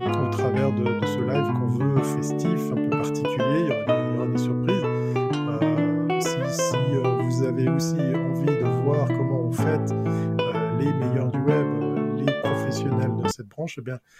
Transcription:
0.06 G#2 G#3 B3 F4
0.39 G4
0.54 G#3 G#4
0.86 A#4
1.02 D3 B4
1.35 F4
1.49 B2
1.80 C#3
1.96 D3 A3 D4 F#4 D5
2.30 F#4
2.45 A3
2.77 D4
2.92 D3 A4
3.25 B4
3.39 A3 C5
3.71 D5
3.87 B2 B3 D#4 A4 D#5
4.20 A4
4.35 B3
4.69 B4
4.82 B2 A4
5.16 G4
5.30 D3 F4
5.61 D#3 D#4
5.76 E3 D4
6.10 F#4
6.25 E4 B4
6.44 D5
6.59 C5
6.71 B2 B4
7.04 G4
7.19 E4
7.67 E3
7.99 D5
8.14 E4
8.47 A4
8.62 B2 G4
8.94 D5
9.10 E4
9.58 A2 E3 C#4 G4 A4
9.90 G4
10.06 E3
10.39 B4
10.53 E3 A4
10.86 A4
11.02 B2
11.34 C#3
11.48 D3 A3 D4 F#4 C5
11.81 F#4
11.96 A3
12.28 D5
12.44 A2 E3 C#4 G4 C#5
12.76 G4
12.91 A2
13.23 G2 A4

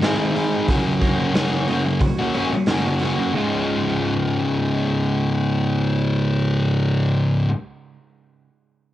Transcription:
Already playing: D#4 G#4
0.00 G#2 D#3 G#3 C4 D#4 G#4, snare, open hi-hat
0.17 G#3 C4 D#4 G#4
0.33 G#3 C4 D#4 G#4, open hi-hat
0.67 F#2 C#3 F#3 A#3 C#4 F#4, kick, open hi-hat
1.01 A#3, kick, open hi-hat
1.17 F#3 A#3 C#4 F#4
1.33 F#2 C#3 F#3 A#3 C#4 F#4, snare, open hi-hat
1.68 F#3 A#3 C#4 F#4, open hi-hat
1.85 muted distorted electric guitar stroke
2.00 F#4, kick, open hi-hat
2.19 F#3 A#3 C#4 F#4
2.33 F#3 A#3 C#4 F#4, open hi-hat
2.52 muted distorted electric guitar stroke
2.66 F#2 C#3 F#3 A#3, snare, open hi-hat
2.70 C#4 F#4
2.84 F#3 A#3 C#4 F#4
2.99 F#3 A#3 C#4, open hi-hat
3.04 F#4
3.34 C#2 G#2 C#3 G#3
3.38 F4

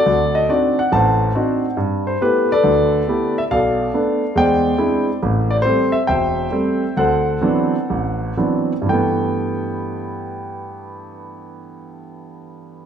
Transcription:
Already playing: F#4 A4 D5
0.06 D2
0.35 D#5
0.49 C4 D4 D#4 F#4 D5
0.79 F#5
0.92 A1 A2 C5 F#5 A5
1.35 C4 D4 D#4 F#4
1.77 G2
2.07 C5
2.21 A3 B3 E4 G4 B4
2.52 A4 B4 D5
2.64 D2 D3
3.07 A3 B3 E4 G4
3.38 E5
3.51 B1 A4 D5 F5
3.93 A3 B3 D4
4.36 E2 G#3 C5 D5 G5
4.78 G#3 C4 D4 E4
5.23 A1 A2
5.51 D5
5.62 G3 A3 C4 C5
5.92 E5
6.07 E1 C5 E5 G5
6.51 G3 A3 C4
6.97 D2 A4 C5 F#5
7.41 E3 F#3 B3 C4 D4
7.90 A1
8.37 E3 F#3 B3 C4 D4
8.82 G2
8.86 E3 A3 G5
8.93 B3

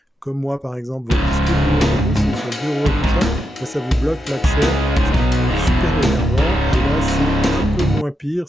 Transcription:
1.10 C#1 C#2 G#2 C#3, kick, ride
1.46 ride
1.81 snare, ride
1.99 C#1 C#2 G#2
2.16 C#1 C#2 G#2, ride
2.33 muted fingered electric bass stroke, muted distorted electric guitar stroke, snare
2.52 ride
2.86 G1 G2 D3, kick, ride
3.03 G#1 G#2 D#3, kick
3.20 C#1 C#2 G#2, snare, ride
3.38 muted distorted electric guitar stroke, muted fingered electric bass stroke
3.56 ride
3.91 kick, ride
4.26 ride
4.44 C#2 C#3 G#3 C#4, kick
4.62 snare, ride
4.96 C#1 C#2 G#2, kick, ride
5.13 B1 B2 F#3 B3, kick, snare
5.32 ride
5.49 C#1 C#2 G#2
5.66 E1 E2 B2 E3, kick, ride
6.02 C#1 C#2 G#2, snare, ride
6.19 C#1 C#2 G#2
6.37 C#1 C#2 G#2 C#3, kick, ride
6.72 C#1 C#2 G#2 C#3, kick, ride
7.08 ride
7.43 snare, ride
7.61 C#1 C#2 G#2
7.79 C#1 C#2 G#2, ride
7.97 muted fingered electric bass stroke, muted distorted electric guitar stroke

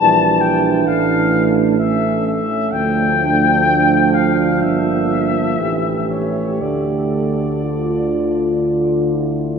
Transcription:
Already playing: A#1 E3 G3 D4 A5
0.41 G5
0.86 A1 A3 F5
1.79 C#4 E5
2.27 E5
2.73 D2 F3 D4 G5
4.14 F5
4.62 G1 A#3 E5
5.59 A1 E3 A3 G4
6.09 C#5
6.61 D2 D3 D5
7.63 F4
9.15 E4

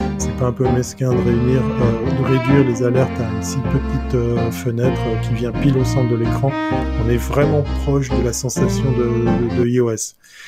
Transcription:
Already playing: D2 G3 A#3 F4 G4
0.18 D#2 A#3 C4 D#4
0.64 D#2 D#3 A#3 C4 D#4 G4
1.10 D2 D3 F#3 A3 C4 D4 F#4
1.33 A3
1.78 A1 E3 F#3 G3 C4 D4 E4
2.02 E2 A#3 C4 E4
2.26 E4
2.48 E2 E3 G3 A#3 C4 D4 E4
2.72 C4
2.94 F2 C3 F3 A3 A#3 C4 F4
3.19 A3
3.64 C2 C3 F3 A3 C4 F4
4.35 F2 C3 F3 A3 C4 F4
4.83 A#1 F3 A#3 C4 F4
5.53 F1 D#3 A#3 C4 D#4 F4
5.77 A#1 A#3 D#4 F4
6.24 A#1 D#3 A#3 D#4 F4
6.49 D#4
6.70 C2 C3 D#3 A#3 C4 D#4 G4 A#4
7.40 G1 C3 D#3 G#3 C4 D#4 G#4 A#4
7.64 C2 C4 D#4 G#4
8.10 C2 C3 D#3 G#3 C4 D#4 G#4
8.56 A#1 F3 G3 A3 D4 F4 A4
8.80 A3
9.25 F1 F3 G3 A#3 C4 D4 G4 A4
9.46 F2 A3 C4 F4 G4

